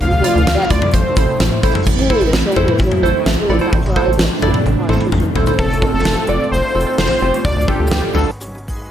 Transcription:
Already playing: analog synth lead F5
0.01 analog synth bass D2, analog synth pad D3 A3 F4, kick, closed hi-hat
0.12 analog synth bass D2
0.24 synth keys E4 F4 D5, closed hi-hat
0.36 analog synth bass D2
0.47 analog synth bass D2, snare, closed hi-hat
0.70 analog synth bass D2, synth keys E4 F4 D5, analog synth lead D5, kick, closed hi-hat
0.82 mid tom
0.94 analog synth bass A1, analog synth pad C4 E4, analog synth lead C5, kick, closed hi-hat
1.17 analog synth bass A1, synth keys E4 A4 C5, kick, closed hi-hat
1.40 analog synth bass A1, snare, closed hi-hat, mid tom
1.63 analog synth bass A1, synth keys E4 A4 C5, kick, closed hi-hat
1.75 mid tom
1.86 analog synth bass A1, analog synth pad A3 C4 E4, kick, crash
1.98 analog synth bass A1
2.10 synth keys E4 A4 C5, kick
2.22 analog synth bass A1
2.33 analog synth bass A1, snare
2.56 analog synth bass A1, synth keys E4 A4 C5, mid tom
2.68 mid tom
2.80 analog synth bass A1, kick
2.92 mid tom
3.03 analog synth bass A1, synth keys E4 A4 C5
3.26 analog synth bass A1, snare
3.49 analog synth bass A1, synth keys E4 A4 D5
3.61 synth keys E4 A4 C5
3.73 analog synth bass A1, analog synth pad D4, kick
3.84 analog synth bass A1
3.96 synth keys E4 A4 C5, kick
4.08 analog synth bass A1
4.19 analog synth bass A1, snare
4.42 analog synth bass A1, synth keys E4 A4 D5, mid tom
4.54 mid tom
4.66 analog synth bass A1, high tom
4.89 analog synth bass A1, synth keys E4 A4 C5, mid tom
5.01 mid tom
5.12 analog synth bass A1, mid tom
5.35 analog synth bass A1, synth keys E4 A4 C5, floor tom
5.47 synth keys E4 A4 C5, floor tom
5.59 analog synth bass F1, analog synth pad A3 C4 F4, analog synth lead A4, kick
5.70 analog synth bass F1
5.82 synth keys C4 F4 A4, kick
5.94 analog synth bass F1, analog synth lead A4
6.05 analog synth bass F1, snare
6.29 analog synth bass F1, synth keys C4 F4 A4, analog synth lead D5
6.52 analog synth bass F1, analog synth lead C5
6.75 analog synth bass F1, synth keys C4 F4 A4
6.87 synth keys C4 F4 A4
6.98 analog synth bass F1, analog synth lead C5, snare
7.21 analog synth bass F1, synth keys C4 F4 G4
7.45 analog synth bass D2, analog synth pad D3 D4 A4, analog synth lead D5, kick
7.56 analog synth bass D2
7.68 synth keys D4 F4 A4, analog synth lead G4, kick
7.80 analog synth bass D2
7.91 analog synth bass D2, snare
8.15 analog synth bass D2, synth keys D4 F4 A4, analog synth lead A4

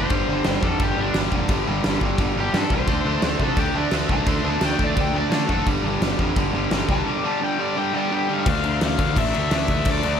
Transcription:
Already playing: overdriven electric guitar D3 A3 D4 C5
0.10 picked electric bass G1, overdriven electric guitar G2 D3 G3, kick, crash
0.29 picked electric bass G1, overdriven electric guitar G2 D3 G3
0.44 picked electric bass G1, overdriven electric guitar G2 D3 G3, snare, crash
0.62 picked electric bass F2, overdriven electric guitar G2 D3 G3 A4, kick
0.79 picked electric bass G1, overdriven electric guitar G2 D3 G3, kick, crash
0.84 overdriven electric guitar G4
0.98 picked electric bass G1, overdriven electric guitar G2 D3 G3 D4
1.14 picked electric bass G1, overdriven electric guitar G2 D3 G3, snare, crash
1.32 picked electric bass F1, overdriven electric guitar G2 D3 G3, kick
1.48 picked electric bass G1, overdriven electric guitar G2 D3 G3, kick, crash
1.67 picked electric bass G1, overdriven electric guitar G2 D3 G3
1.84 picked electric bass G1, overdriven electric guitar G2 D3 G3, snare, crash
2.01 picked electric bass G1, overdriven electric guitar G2 D3 G3, kick
2.18 picked electric bass G1, overdriven electric guitar G2 D3 G3, kick, crash
2.37 picked electric bass G1, overdriven electric guitar G2 D3 G3 G4
2.53 overdriven electric guitar G2 D3 G3 A4, picked electric bass G2, snare, crash
2.70 picked electric bass C2, overdriven electric guitar G2 D3 G3, kick
2.75 overdriven electric guitar C5
2.87 picked electric bass D2, overdriven electric guitar D3 A3 D4, kick, crash
3.05 picked electric bass D2, overdriven electric guitar D3 A3 D4
3.22 picked electric bass D2, overdriven electric guitar D3 A3 D4, snare, crash
3.39 picked electric bass C3, overdriven electric guitar D3 A3 D4 A4, kick
3.57 picked electric bass D2, overdriven electric guitar D3 A3 D4 G4, kick, crash
3.73 picked electric bass D2, overdriven electric guitar D3 A3 D4
3.91 picked electric bass D2, overdriven electric guitar D3 A3 D4, snare, crash
4.09 picked electric bass C2, overdriven electric guitar D3 A3 D4 A5, kick
4.26 picked electric bass D2, overdriven electric guitar D3 A3 D4 C6, kick, crash
4.44 picked electric bass D2, overdriven electric guitar D3 A3 D4 A5
4.61 picked electric bass D2, overdriven electric guitar D3 A3 D4, snare, crash
4.65 overdriven electric guitar G5
4.78 picked electric bass D2, overdriven electric guitar D3 A3 D4, kick
4.84 overdriven electric guitar D5
4.95 picked electric bass D2, overdriven electric guitar D3 A3 D4, kick, crash
5.01 overdriven electric guitar G5
5.13 picked electric bass D2, overdriven electric guitar D3 A3 D4
5.17 overdriven electric guitar D5
5.30 picked electric bass D3, overdriven electric guitar D3 A3 D4 A4, snare, crash
5.49 picked electric bass F#1, overdriven electric guitar D3 A3 D4, kick
5.66 picked electric bass G1, overdriven electric guitar G2 D3 G3, kick, crash
5.83 picked electric bass G1, overdriven electric guitar G2 D3 G3
6.01 picked electric bass G1, overdriven electric guitar G2 D3 G3, snare, crash
6.18 picked electric bass F2, overdriven electric guitar G2 D3 G3, kick
6.36 picked electric bass G1, overdriven electric guitar G2 D3 G3, kick, crash
6.53 picked electric bass G1, overdriven electric guitar G2 D3 G3
6.71 picked electric bass G1, overdriven electric guitar G2 D3 G3, snare, crash
6.89 picked electric bass C#2, overdriven electric guitar G2 D3 G3 A5, kick
7.06 overdriven electric guitar G2 D3 G3 D6
7.23 overdriven electric guitar G2 D3 G3 A5
7.41 overdriven electric guitar G2 D3 G3 G5
7.58 overdriven electric guitar G2 D3 G3 D5
7.76 overdriven electric guitar G2 D3 G3 G5
7.93 overdriven electric guitar G2 D3 G3 D5
7.98 overdriven electric guitar G5
8.11 overdriven electric guitar G2 D3 G3 G4
8.29 overdriven electric guitar G2 D3 G3
8.34 overdriven electric guitar F5
8.46 picked electric bass D2, overdriven electric guitar D3 A3 D4, kick, crash
8.64 overdriven electric guitar D3 A3 D4, crash
8.81 picked electric bass D2, overdriven electric guitar D3 A3 D4, snare, crash
8.86 overdriven electric guitar F5
8.98 picked electric bass D2, overdriven electric guitar D3 A3 D4, kick, crash
9.16 picked electric bass A1, overdriven electric guitar D3 A3 D4 E5, kick, crash
9.33 picked electric bass D2, overdriven electric guitar D3 A3 D4, crash
9.51 picked electric bass D2, overdriven electric guitar D3 A3 D4 E5, snare, crash
9.68 picked electric bass D2, overdriven electric guitar D3 A3 D4, kick, crash
9.85 picked electric bass D2, overdriven electric guitar D3 A3 D4, kick, crash
9.90 overdriven electric guitar D5
10.03 picked electric bass D2, overdriven electric guitar D3 A3 D4, crash

